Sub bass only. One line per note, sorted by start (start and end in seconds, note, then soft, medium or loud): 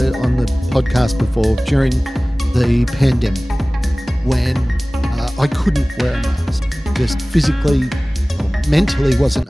0.48 0.57 C#2 loud
0.62 0.69 E2 loud
0.86 0.93 C#2 medium
0.96 1.05 B1 medium
1.10 1.17 G#1 medium
1.44 1.53 C#2 loud
1.58 1.65 B1 medium
1.92 2.01 C#2 loud
2.40 2.49 C#2 loud
2.54 2.61 E2 loud
2.88 2.97 G#1 medium
3.02 3.09 C#2 medium
3.50 3.56 G#1 medium
3.84 3.93 C#2 loud
4.32 4.41 C#2 loud
4.46 4.53 E2 loud
4.70 4.77 C#2 medium
4.94 5.09 C#2 medium
5.76 5.85 C#2 loud
6.24 6.33 C#2 loud
6.38 6.45 E2 loud
6.72 6.81 G#1 medium
6.86 6.93 C#2 medium
7.34 7.41 G#1 medium
7.68 7.77 C#2 loud
8.16 8.25 C#2 loud
8.30 8.37 E2 medium
8.54 8.61 C#2 medium
8.64 8.73 B1 medium
8.78 8.85 G#1 medium
9.12 9.21 C#2 loud
9.26 9.33 B1 medium